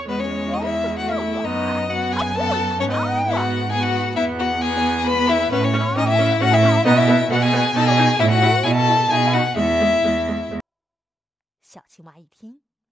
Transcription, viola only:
0, 0, Header, 1, 2, 480
1, 0, Start_track
1, 0, Key_signature, 4, "major"
1, 0, Tempo, 450789
1, 97, Time_signature, 3, 2, 24, 8
1, 9214, Tempo, 467654
1, 11216, End_track
2, 0, Start_track
2, 0, Title_t, "Viola"
2, 0, Program_c, 0, 41
2, 94, Note_on_c, 0, 56, 81
2, 1060, Note_on_c, 0, 57, 72
2, 1076, Note_off_c, 0, 56, 0
2, 1542, Note_on_c, 0, 59, 82
2, 1558, Note_off_c, 0, 57, 0
2, 2024, Note_off_c, 0, 59, 0
2, 2031, Note_on_c, 0, 59, 72
2, 2502, Note_off_c, 0, 59, 0
2, 2509, Note_on_c, 0, 59, 72
2, 2980, Note_off_c, 0, 59, 0
2, 2988, Note_on_c, 0, 59, 75
2, 3461, Note_off_c, 0, 59, 0
2, 3475, Note_on_c, 0, 59, 77
2, 3947, Note_off_c, 0, 59, 0
2, 3957, Note_on_c, 0, 59, 78
2, 4426, Note_off_c, 0, 59, 0
2, 4431, Note_on_c, 0, 59, 85
2, 4904, Note_off_c, 0, 59, 0
2, 4910, Note_on_c, 0, 59, 85
2, 5379, Note_off_c, 0, 59, 0
2, 5386, Note_on_c, 0, 59, 83
2, 5861, Note_off_c, 0, 59, 0
2, 5871, Note_on_c, 0, 61, 93
2, 5956, Note_off_c, 0, 61, 0
2, 6107, Note_on_c, 0, 61, 98
2, 6192, Note_off_c, 0, 61, 0
2, 6349, Note_on_c, 0, 61, 89
2, 6434, Note_off_c, 0, 61, 0
2, 6590, Note_on_c, 0, 61, 90
2, 6675, Note_off_c, 0, 61, 0
2, 6823, Note_on_c, 0, 61, 94
2, 6908, Note_off_c, 0, 61, 0
2, 7059, Note_on_c, 0, 61, 90
2, 7144, Note_off_c, 0, 61, 0
2, 7297, Note_on_c, 0, 59, 117
2, 7383, Note_off_c, 0, 59, 0
2, 7537, Note_on_c, 0, 59, 101
2, 7622, Note_off_c, 0, 59, 0
2, 7780, Note_on_c, 0, 59, 97
2, 7865, Note_off_c, 0, 59, 0
2, 8017, Note_on_c, 0, 59, 100
2, 8103, Note_off_c, 0, 59, 0
2, 8257, Note_on_c, 0, 63, 96
2, 8342, Note_off_c, 0, 63, 0
2, 8495, Note_on_c, 0, 63, 96
2, 8580, Note_off_c, 0, 63, 0
2, 8729, Note_on_c, 0, 64, 113
2, 8814, Note_off_c, 0, 64, 0
2, 8967, Note_on_c, 0, 64, 99
2, 9052, Note_off_c, 0, 64, 0
2, 9205, Note_on_c, 0, 64, 93
2, 9288, Note_off_c, 0, 64, 0
2, 9439, Note_on_c, 0, 64, 82
2, 9521, Note_off_c, 0, 64, 0
2, 9678, Note_on_c, 0, 63, 74
2, 9760, Note_off_c, 0, 63, 0
2, 9912, Note_on_c, 0, 63, 72
2, 9994, Note_off_c, 0, 63, 0
2, 10148, Note_on_c, 0, 56, 89
2, 10230, Note_off_c, 0, 56, 0
2, 10395, Note_on_c, 0, 56, 87
2, 10477, Note_off_c, 0, 56, 0
2, 10643, Note_on_c, 0, 56, 83
2, 10725, Note_off_c, 0, 56, 0
2, 10884, Note_on_c, 0, 56, 73
2, 10966, Note_off_c, 0, 56, 0
2, 11124, Note_on_c, 0, 56, 70
2, 11206, Note_off_c, 0, 56, 0
2, 11216, End_track
0, 0, End_of_file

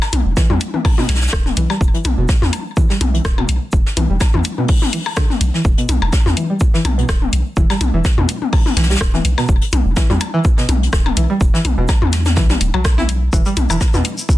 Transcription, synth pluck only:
0, 0, Header, 1, 2, 480
1, 0, Start_track
1, 0, Key_signature, 1, "minor"
1, 0, Tempo, 480000
1, 1809, Time_signature, 4, 2, 24, 8
1, 14377, End_track
2, 0, Start_track
2, 0, Title_t, "Synth pluck"
2, 0, Program_c, 0, 84
2, 368, Note_on_c, 0, 52, 86
2, 463, Note_off_c, 0, 52, 0
2, 499, Note_on_c, 0, 55, 76
2, 531, Note_off_c, 0, 55, 0
2, 739, Note_on_c, 0, 52, 75
2, 771, Note_off_c, 0, 52, 0
2, 979, Note_on_c, 0, 47, 97
2, 1058, Note_off_c, 0, 47, 0
2, 1569, Note_on_c, 0, 52, 75
2, 1664, Note_off_c, 0, 52, 0
2, 1700, Note_on_c, 0, 55, 76
2, 1732, Note_off_c, 0, 55, 0
2, 1940, Note_on_c, 0, 52, 78
2, 1971, Note_off_c, 0, 52, 0
2, 2180, Note_on_c, 0, 47, 104
2, 2258, Note_off_c, 0, 47, 0
2, 2769, Note_on_c, 0, 52, 83
2, 2864, Note_off_c, 0, 52, 0
2, 2900, Note_on_c, 0, 55, 74
2, 2932, Note_off_c, 0, 55, 0
2, 3140, Note_on_c, 0, 52, 76
2, 3172, Note_off_c, 0, 52, 0
2, 3380, Note_on_c, 0, 47, 100
2, 3458, Note_off_c, 0, 47, 0
2, 3969, Note_on_c, 0, 52, 73
2, 4064, Note_off_c, 0, 52, 0
2, 4100, Note_on_c, 0, 55, 77
2, 4131, Note_off_c, 0, 55, 0
2, 4340, Note_on_c, 0, 52, 74
2, 4371, Note_off_c, 0, 52, 0
2, 4580, Note_on_c, 0, 47, 102
2, 4659, Note_off_c, 0, 47, 0
2, 4929, Note_on_c, 0, 52, 76
2, 4967, Note_off_c, 0, 52, 0
2, 5169, Note_on_c, 0, 50, 100
2, 5232, Note_off_c, 0, 50, 0
2, 5540, Note_on_c, 0, 52, 77
2, 5618, Note_off_c, 0, 52, 0
2, 5780, Note_on_c, 0, 47, 99
2, 5859, Note_off_c, 0, 47, 0
2, 6369, Note_on_c, 0, 52, 78
2, 6463, Note_off_c, 0, 52, 0
2, 6500, Note_on_c, 0, 55, 77
2, 6531, Note_off_c, 0, 55, 0
2, 6739, Note_on_c, 0, 52, 98
2, 6792, Note_off_c, 0, 52, 0
2, 6979, Note_on_c, 0, 47, 103
2, 7058, Note_off_c, 0, 47, 0
2, 7568, Note_on_c, 0, 52, 84
2, 7663, Note_off_c, 0, 52, 0
2, 7699, Note_on_c, 0, 55, 77
2, 7731, Note_off_c, 0, 55, 0
2, 7939, Note_on_c, 0, 52, 101
2, 7992, Note_off_c, 0, 52, 0
2, 8179, Note_on_c, 0, 47, 101
2, 8258, Note_off_c, 0, 47, 0
2, 8768, Note_on_c, 0, 52, 79
2, 8863, Note_off_c, 0, 52, 0
2, 8899, Note_on_c, 0, 55, 75
2, 8931, Note_off_c, 0, 55, 0
2, 9139, Note_on_c, 0, 52, 101
2, 9192, Note_off_c, 0, 52, 0
2, 9378, Note_on_c, 0, 47, 103
2, 9458, Note_off_c, 0, 47, 0
2, 9967, Note_on_c, 0, 52, 83
2, 10063, Note_off_c, 0, 52, 0
2, 10099, Note_on_c, 0, 55, 76
2, 10131, Note_off_c, 0, 55, 0
2, 10339, Note_on_c, 0, 52, 105
2, 10392, Note_off_c, 0, 52, 0
2, 10579, Note_on_c, 0, 47, 97
2, 10658, Note_off_c, 0, 47, 0
2, 11168, Note_on_c, 0, 52, 75
2, 11263, Note_off_c, 0, 52, 0
2, 11299, Note_on_c, 0, 55, 80
2, 11331, Note_off_c, 0, 55, 0
2, 11539, Note_on_c, 0, 52, 102
2, 11592, Note_off_c, 0, 52, 0
2, 11779, Note_on_c, 0, 47, 102
2, 11858, Note_off_c, 0, 47, 0
2, 12369, Note_on_c, 0, 52, 84
2, 12464, Note_off_c, 0, 52, 0
2, 12500, Note_on_c, 0, 55, 77
2, 12531, Note_off_c, 0, 55, 0
2, 12740, Note_on_c, 0, 54, 100
2, 12792, Note_off_c, 0, 54, 0
2, 12980, Note_on_c, 0, 64, 99
2, 13032, Note_off_c, 0, 64, 0
2, 13329, Note_on_c, 0, 52, 81
2, 13423, Note_off_c, 0, 52, 0
2, 13459, Note_on_c, 0, 55, 79
2, 13491, Note_off_c, 0, 55, 0
2, 13700, Note_on_c, 0, 52, 101
2, 13752, Note_off_c, 0, 52, 0
2, 13940, Note_on_c, 0, 47, 98
2, 14019, Note_off_c, 0, 47, 0
2, 14377, End_track
0, 0, End_of_file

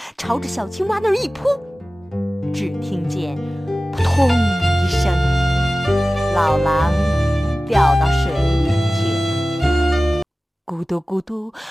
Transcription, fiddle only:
0, 0, Header, 1, 2, 480
1, 0, Start_track
1, 0, Tempo, 626305
1, 172, Time_signature, 6, 3, 24, 8
1, 7836, End_track
2, 0, Start_track
2, 0, Title_t, "Fiddle"
2, 0, Program_c, 0, 110
2, 3051, Note_on_c, 0, 81, 83
2, 3291, Note_on_c, 0, 77, 77
2, 3302, Note_off_c, 0, 81, 0
2, 3528, Note_off_c, 0, 77, 0
2, 3533, Note_on_c, 0, 77, 73
2, 3757, Note_off_c, 0, 77, 0
2, 3769, Note_on_c, 0, 77, 81
2, 4483, Note_on_c, 0, 74, 80
2, 4495, Note_off_c, 0, 77, 0
2, 4712, Note_off_c, 0, 74, 0
2, 4717, Note_on_c, 0, 74, 71
2, 4962, Note_on_c, 0, 72, 68
2, 4973, Note_off_c, 0, 74, 0
2, 5207, Note_on_c, 0, 74, 78
2, 5219, Note_off_c, 0, 72, 0
2, 5751, Note_off_c, 0, 74, 0
2, 5924, Note_on_c, 0, 79, 83
2, 6152, Note_off_c, 0, 79, 0
2, 6161, Note_on_c, 0, 77, 73
2, 6340, Note_off_c, 0, 77, 0
2, 6364, Note_on_c, 0, 74, 47
2, 6403, Note_on_c, 0, 76, 72
2, 6415, Note_off_c, 0, 74, 0
2, 6635, Note_off_c, 0, 76, 0
2, 6640, Note_on_c, 0, 76, 84
2, 7336, Note_off_c, 0, 76, 0
2, 7365, Note_on_c, 0, 77, 75
2, 7602, Note_on_c, 0, 74, 67
2, 7614, Note_off_c, 0, 77, 0
2, 7836, Note_off_c, 0, 74, 0
2, 7836, End_track
0, 0, End_of_file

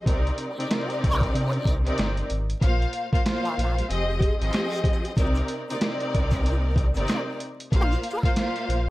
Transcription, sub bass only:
0, 0, Header, 1, 2, 480
1, 0, Start_track
1, 0, Tempo, 638298
1, 48, Time_signature, 4, 2, 24, 8
1, 6682, End_track
2, 0, Start_track
2, 0, Title_t, "Sub bass"
2, 0, Program_c, 0, 38
2, 49, Note_on_c, 0, 36, 102
2, 231, Note_off_c, 0, 36, 0
2, 784, Note_on_c, 0, 36, 92
2, 960, Note_off_c, 0, 36, 0
2, 1010, Note_on_c, 0, 48, 109
2, 1192, Note_off_c, 0, 48, 0
2, 1246, Note_on_c, 0, 36, 97
2, 1429, Note_off_c, 0, 36, 0
2, 1492, Note_on_c, 0, 31, 92
2, 1673, Note_off_c, 0, 31, 0
2, 1732, Note_on_c, 0, 32, 91
2, 1913, Note_off_c, 0, 32, 0
2, 1968, Note_on_c, 0, 34, 108
2, 2150, Note_off_c, 0, 34, 0
2, 2691, Note_on_c, 0, 34, 94
2, 2872, Note_off_c, 0, 34, 0
2, 2931, Note_on_c, 0, 29, 116
2, 3223, Note_off_c, 0, 29, 0
2, 3317, Note_on_c, 0, 32, 97
2, 3387, Note_off_c, 0, 32, 0
2, 3888, Note_on_c, 0, 36, 110
2, 4071, Note_off_c, 0, 36, 0
2, 4623, Note_on_c, 0, 36, 95
2, 5211, Note_off_c, 0, 36, 0
2, 5237, Note_on_c, 0, 31, 92
2, 5307, Note_off_c, 0, 31, 0
2, 5807, Note_on_c, 0, 34, 106
2, 5990, Note_off_c, 0, 34, 0
2, 6532, Note_on_c, 0, 34, 94
2, 6682, Note_off_c, 0, 34, 0
2, 6682, End_track
0, 0, End_of_file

